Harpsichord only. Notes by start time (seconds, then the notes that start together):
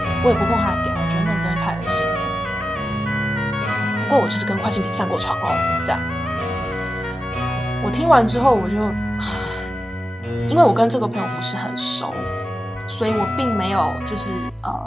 0.01 B3 C#4 G#4
0.05 E2
0.96 E3
1.81 A#3 F#4 A#4
1.86 F#2
2.77 C#2
3.61 G#3 B3 D#4
3.66 G#2 G#4
4.58 F#2
5.45 B3 C#4 G#4
5.49 E2
6.37 A#3 E4 F#4
6.41 F#2
7.32 B3 D#4 F#4
7.36 B2
8.32 G#2
9.27 F#2
10.24 A#2
11.13 B3 D#4 F#4
11.18 B2
12.12 F#2
13.04 G#3 C#4 E4
13.08 B2
14.01 B3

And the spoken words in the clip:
我也不碰他的屌，我觉得那个东西太恶心了。不过我就是跟跨性别上过床哦。这样，我听完之后，我就。因为我跟这个朋友不是很熟，所以我并没有就是呃